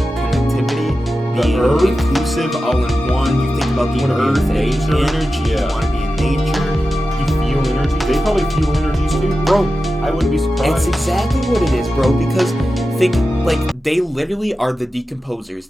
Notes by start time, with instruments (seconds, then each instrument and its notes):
Already playing: 808-style bass A#1, synth keys A#2 A#3 C#4 G#4, nylon-string guitar A#2 C#4 D#4, string section A#4 G#5 C#6
0.16 nylon-string guitar F4
0.32 synth keys A#2 A#3 C4, 808-style bass A#2, nylon-string guitar C#4, kick, closed hi-hat
0.36 synth keys G#4
0.41 synth keys C#4
0.69 nylon-string guitar G#3, clap, closed hi-hat
0.89 808-style bass A#2, kick
1.06 nylon-string guitar F4, closed hi-hat
1.42 808-style bass C2, synth keys C3 A#3 D4 D#4, nylon-string guitar C3, string section F5 D6 D#6, kick, closed hi-hat
1.46 synth keys F4
1.79 nylon-string guitar D#4, closed hi-hat
1.99 808-style bass C2, kick, clap
2.16 nylon-string guitar F4, clap, closed hi-hat
2.52 nylon-string guitar D#4, closed hi-hat
2.72 808-style bass C2, kick
2.89 nylon-string guitar F4, kick, closed hi-hat
3.09 kick
3.25 synth keys C3 A#3 D4 D#4, nylon-string guitar D#4, closed hi-hat
3.29 synth keys G4
3.62 nylon-string guitar A#3, clap, closed hi-hat
3.99 808-style bass G2, nylon-string guitar F4, closed hi-hat
4.34 808-style bass D#1, synth keys D#3 D4 F4, nylon-string guitar D#3, string section G4 D6, kick, closed hi-hat
4.38 synth keys G4
4.72 808-style bass G1, nylon-string guitar D4, closed hi-hat
4.92 808-style bass D#1, kick
5.08 nylon-string guitar F4, clap, closed hi-hat
5.21 closed hi-hat
5.28 808-style bass D#2
5.33 closed hi-hat
5.45 808-style bass G1, nylon-string guitar D4, kick, closed hi-hat
5.57 closed hi-hat
5.70 closed hi-hat
5.82 808-style bass D#1, nylon-string guitar F4, kick, closed hi-hat
6.17 808-style bass G1, synth keys D#3 D4 F4, nylon-string guitar C4, kick, closed hi-hat
6.21 synth keys A#4
6.38 nylon-string guitar D4
6.55 808-style bass D1, nylon-string guitar G3, clap, closed hi-hat
6.75 808-style bass D#1, kick
6.91 nylon-string guitar D#4, closed hi-hat
7.11 nylon-string guitar F4
7.27 808-style bass D#1, synth keys D#3 D4 F4, nylon-string guitar D#3, kick, closed hi-hat
7.31 synth keys A#4
7.64 808-style bass G1, nylon-string guitar D4, closed hi-hat
7.84 808-style bass D#1, kick
8.01 nylon-string guitar F4, clap, closed hi-hat
8.13 closed hi-hat
8.26 closed hi-hat
8.38 nylon-string guitar D4, closed hi-hat
8.50 closed hi-hat
8.58 808-style bass D#1, kick
8.62 closed hi-hat
8.74 nylon-string guitar D#4, kick, closed hi-hat
8.94 nylon-string guitar F4, kick
9.10 synth keys D#3 D4 F4, nylon-string guitar C4, closed hi-hat
9.14 synth keys G4
9.31 nylon-string guitar D4
9.48 nylon-string guitar G3, clap, closed hi-hat
9.84 nylon-string guitar F4, closed hi-hat
10.20 808-style bass A#1, synth keys A#2 A#3 C#4, nylon-string guitar A#2, string section A#4 G#5 C#6, kick, closed hi-hat
10.24 synth keys G#4
10.57 nylon-string guitar C#4, closed hi-hat
10.77 808-style bass C#2, kick
10.94 nylon-string guitar D#4, clap, closed hi-hat
11.06 closed hi-hat
11.13 nylon-string guitar F4
11.18 closed hi-hat
11.30 808-style bass A#1, nylon-string guitar C#4, kick, closed hi-hat
11.43 closed hi-hat
11.55 closed hi-hat
11.67 808-style bass A#1, nylon-string guitar D#4, kick, closed hi-hat
11.87 nylon-string guitar F4
12.03 synth keys A#2 A#3 C4, 808-style bass A#2, nylon-string guitar C#4, kick, closed hi-hat
12.07 synth keys F4
12.12 synth keys C#4
12.40 nylon-string guitar G#3, clap, closed hi-hat
12.60 808-style bass A#2, synth keys C#5, kick
12.76 nylon-string guitar F4, synth keys A#4, closed hi-hat
12.98 synth keys F4
13.12 808-style bass C2, synth keys C3 A#3 D4 D#4, nylon-string guitar C3, string section F5 D6 D#6, kick, closed hi-hat
13.16 synth keys F4
13.50 nylon-string guitar D#4, closed hi-hat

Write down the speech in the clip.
Connectivity, being inclusive, all in one. You think about the in earth and the energy. You want to be in nature, you feel energies. They probably feel energies too. bro. I wouldn't be surprised. It's exactly what it is, bro. Because think like they literally are the decomposers.